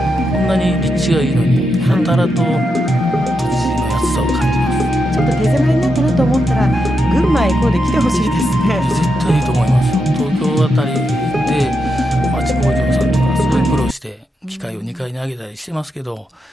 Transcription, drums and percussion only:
2.37 closed hi-hat medium
2.75 closed hi-hat soft
2.75 low bongo medium
2.88 closed hi-hat medium
3.14 low bongo medium
3.27 closed hi-hat medium
3.39 closed hi-hat medium
3.52 closed hi-hat soft
3.78 closed hi-hat medium
3.90 closed hi-hat medium
4.03 closed hi-hat soft
4.29 closed hi-hat medium
4.42 closed hi-hat medium
4.80 closed hi-hat medium
4.80 low bongo medium
4.93 closed hi-hat medium
5.19 low bongo medium
5.31 closed hi-hat medium
5.44 closed hi-hat medium
5.57 closed hi-hat soft
5.83 closed hi-hat medium
5.96 closed hi-hat medium
6.08 closed hi-hat soft
6.34 closed hi-hat medium
6.47 closed hi-hat medium
6.85 closed hi-hat medium
6.85 low bongo medium
6.98 closed hi-hat medium
7.24 low bongo medium
7.37 closed hi-hat medium
7.49 closed hi-hat medium
7.62 closed hi-hat soft
7.88 closed hi-hat medium
8.01 closed hi-hat medium
8.14 closed hi-hat soft
8.39 closed hi-hat medium
8.52 closed hi-hat medium
8.91 closed hi-hat medium
8.91 low bongo medium
9.03 closed hi-hat medium
9.29 low bongo medium
9.42 closed hi-hat medium
9.55 closed hi-hat medium
9.67 closed hi-hat soft
9.93 closed hi-hat medium
10.06 closed hi-hat medium
10.19 closed hi-hat soft
10.44 closed hi-hat medium
10.57 closed hi-hat medium
10.96 closed hi-hat medium
10.96 low bongo medium
11.09 closed hi-hat medium
11.34 low bongo medium
11.47 closed hi-hat medium
11.60 closed hi-hat medium
11.73 closed hi-hat soft
11.98 closed hi-hat medium
12.11 closed hi-hat medium
12.24 closed hi-hat soft
12.50 closed hi-hat soft
12.63 closed hi-hat medium
13.01 closed hi-hat medium
13.01 low bongo medium
13.14 closed hi-hat medium
13.39 low bongo medium
13.52 closed hi-hat medium
13.65 closed hi-hat medium
13.78 closed hi-hat soft

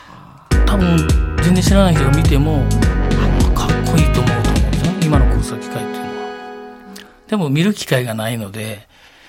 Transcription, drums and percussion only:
0.51 kick medium
0.51 snare soft
0.51 closed hi-hat medium
0.98 closed hi-hat medium
1.09 kick loud
1.09 snare medium
1.09 closed hi-hat medium
1.56 closed hi-hat medium
1.67 kick medium
1.67 snare medium
1.67 closed hi-hat medium
2.14 closed hi-hat medium
2.25 kick medium
2.25 snare medium
2.25 closed hi-hat medium
2.71 closed hi-hat medium
2.82 kick loud
2.82 snare medium
2.82 closed hi-hat medium
3.11 snare medium
3.40 kick loud
3.40 snare medium
3.40 closed hi-hat medium
3.69 snare medium
3.86 closed hi-hat medium
3.98 kick loud
3.98 snare loud
3.98 closed hi-hat medium
4.16 snare medium
4.27 snare loud
4.44 snare medium
4.44 closed hi-hat medium
4.56 kick loud
4.56 snare loud
4.56 closed hi-hat medium
4.73 snare medium
4.84 snare loud
5.02 snare loud
5.02 closed hi-hat medium
5.14 kick loud

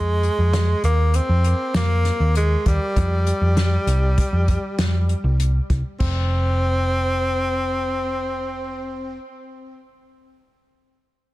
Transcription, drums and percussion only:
0.23 closed hi-hat medium
0.53 snare loud
0.53 closed hi-hat medium
0.84 closed hi-hat medium
1.14 closed hi-hat medium
1.44 closed hi-hat medium
1.74 snare loud
1.74 closed hi-hat medium
2.05 snare soft
2.05 closed hi-hat medium
2.35 closed hi-hat medium
2.66 kick medium
2.66 closed hi-hat medium
2.96 kick loud
2.96 closed hi-hat medium
3.27 closed hi-hat medium
3.57 snare medium
3.57 closed hi-hat medium
3.87 closed hi-hat medium
4.18 kick loud
4.18 closed hi-hat medium
4.48 kick medium
4.48 closed hi-hat medium
4.79 snare loud
4.79 closed hi-hat medium
5.09 closed hi-hat medium
5.40 closed hi-hat medium
5.70 kick medium
5.70 closed hi-hat medium
6.00 kick medium
6.00 crash medium

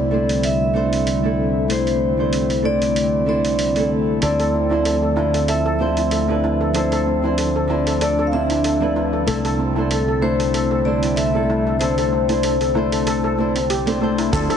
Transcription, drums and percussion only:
0.29 open hi-hat soft
0.43 open hi-hat medium
0.93 open hi-hat soft
1.07 open hi-hat medium
1.70 open hi-hat medium
1.87 open hi-hat soft
2.33 open hi-hat soft
2.50 open hi-hat soft
2.82 open hi-hat soft
2.96 open hi-hat medium
3.45 open hi-hat soft
3.59 open hi-hat medium
3.76 open hi-hat soft
4.22 open hi-hat medium
4.40 open hi-hat soft
4.85 open hi-hat medium
5.34 open hi-hat soft
5.48 open hi-hat medium
5.97 open hi-hat soft
6.11 open hi-hat medium
6.75 open hi-hat medium
6.92 open hi-hat soft
7.38 open hi-hat medium
7.87 open hi-hat soft
8.01 open hi-hat medium
8.50 open hi-hat soft
8.64 open hi-hat medium
9.28 open hi-hat medium
9.45 open hi-hat soft
9.91 open hi-hat medium
10.40 open hi-hat soft
10.54 open hi-hat medium
11.03 open hi-hat soft
11.17 open hi-hat medium
11.81 open hi-hat medium
11.98 open hi-hat soft
12.29 open hi-hat soft
12.43 open hi-hat medium
12.61 open hi-hat soft
12.92 open hi-hat soft
13.07 open hi-hat medium
13.56 open hi-hat soft
13.70 open hi-hat medium
13.87 open hi-hat soft
14.18 open hi-hat soft
14.33 kick loud
14.33 open hi-hat medium
14.33 shaker soft
14.50 open hi-hat soft

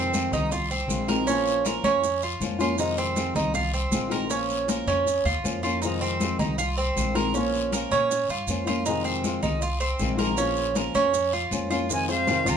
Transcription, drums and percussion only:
0.14 high conga medium
0.14 short guiro medium
0.14 maracas medium
0.33 high conga soft
0.33 low conga medium
0.33 short guiro medium
0.33 maracas soft
0.51 high conga soft
0.51 low conga medium
0.51 long guiro medium
0.51 maracas medium
0.71 high conga soft
0.71 maracas soft
0.89 high conga medium
0.89 short guiro medium
0.89 maracas medium
1.08 high conga medium
1.08 short guiro medium
1.08 maracas soft
1.27 high conga soft
1.27 long guiro medium
1.27 maracas medium
1.47 high conga soft
1.47 maracas soft
1.65 high conga medium
1.65 short guiro medium
1.65 maracas medium
1.84 short guiro medium
1.84 maracas soft
2.03 high conga soft
2.03 long guiro medium
2.03 maracas medium
2.22 high conga soft
2.22 maracas soft
2.41 high conga medium
2.41 short guiro medium
2.41 maracas medium
2.60 high conga medium
2.60 short guiro medium
2.60 maracas soft
2.78 high conga soft
2.78 long guiro medium
2.78 maracas medium
2.97 high conga soft
2.97 maracas soft
3.16 high conga loud
3.16 short guiro medium
3.16 maracas medium
3.36 high conga soft
3.36 low conga medium
3.36 short guiro medium
3.36 maracas soft
3.54 high conga soft
3.54 low conga medium
3.54 long guiro medium
3.54 maracas medium
3.73 high conga soft
3.73 maracas soft
3.91 high conga medium
3.91 short guiro medium
3.91 maracas medium
4.11 high conga medium
4.11 short guiro medium
4.11 maracas soft
4.30 high conga soft
4.30 long guiro medium
4.30 maracas medium
4.50 high conga soft
4.50 maracas soft
4.68 high conga medium
4.68 short guiro medium
4.68 maracas medium
4.88 high conga soft
4.88 short guiro medium
4.88 maracas soft
5.07 high conga soft
5.07 long guiro medium
5.07 maracas medium
5.25 high conga soft
5.25 maracas soft
5.45 high conga medium
5.45 short guiro medium
5.45 maracas medium
5.64 short guiro medium
5.64 maracas soft
5.82 long guiro medium
5.82 maracas medium
6.02 high conga soft
6.02 maracas soft
6.20 high conga medium
6.20 short guiro medium
6.20 maracas medium
6.39 high conga soft
6.39 low conga medium
6.39 short guiro medium
6.39 maracas soft
6.58 high conga soft
6.58 long guiro medium
6.58 maracas medium
6.77 high conga soft
6.77 maracas soft
6.96 high conga medium
6.96 short guiro medium
6.96 maracas medium
7.16 high conga medium
7.16 short guiro medium
7.16 maracas soft
7.35 long guiro medium
7.35 maracas medium
7.54 high conga soft
7.54 maracas soft
7.72 high conga medium
7.72 short guiro medium
7.72 maracas medium
7.91 high conga soft
7.91 short guiro medium
7.91 maracas soft
8.11 high conga soft
8.11 long guiro medium
8.11 maracas medium
8.29 high conga soft
8.29 maracas soft
8.48 high conga medium
8.48 short guiro medium
8.48 maracas medium
8.67 high conga medium
8.67 short guiro medium
8.67 maracas soft
8.86 long guiro medium
8.86 maracas medium
9.05 high conga soft
9.05 maracas soft
9.24 high conga loud
9.24 short guiro medium
9.24 maracas medium
9.43 high conga soft
9.43 low conga medium
9.43 short guiro medium
9.43 maracas soft
9.62 high conga soft
9.62 long guiro medium
9.62 maracas medium
9.80 high conga soft
9.80 maracas soft
9.99 high conga medium
9.99 short guiro medium
9.99 maracas medium
10.18 high conga medium
10.18 short guiro medium
10.18 maracas soft
10.37 long guiro medium
10.37 maracas medium
10.56 high conga soft
10.56 maracas soft
10.76 high conga loud
10.76 short guiro medium
10.76 maracas medium
10.94 short guiro medium
10.94 maracas soft
11.14 high conga soft
11.14 long guiro medium
11.14 maracas medium
11.33 high conga soft
11.33 maracas soft
11.51 high conga medium
11.51 short guiro medium
11.51 maracas medium
11.71 high conga medium
11.71 short guiro medium
11.71 maracas soft
11.89 long guiro medium
11.89 maracas medium
12.09 high conga soft
12.09 maracas soft
12.27 high conga loud
12.27 short guiro medium
12.27 maracas soft
12.46 high conga soft
12.46 low conga medium
12.46 short guiro medium
12.46 maracas medium

